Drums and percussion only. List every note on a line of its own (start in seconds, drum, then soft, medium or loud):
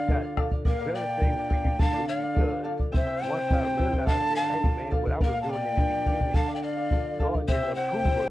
0.09 bombo low medium
0.37 bombo rim medium
0.37 bombo low medium
0.51 bombo low medium
0.65 bombo low medium
1.22 bombo low medium
1.51 bombo low medium
1.65 bombo low medium
1.79 bombo low medium
2.37 bombo low medium
2.80 bombo low medium
2.94 bombo low medium
3.50 bombo low medium
3.80 bombo low medium
3.93 bombo low soft
4.07 bombo low medium
4.64 bombo low medium
4.92 bombo low medium
5.07 bombo low medium
5.21 bombo low medium
5.77 bombo low medium
6.06 bombo low medium
6.21 bombo low soft
6.34 bombo low medium
6.91 bombo low medium
7.20 bombo low medium
7.35 bombo low soft
7.48 bombo low medium
8.05 bombo low medium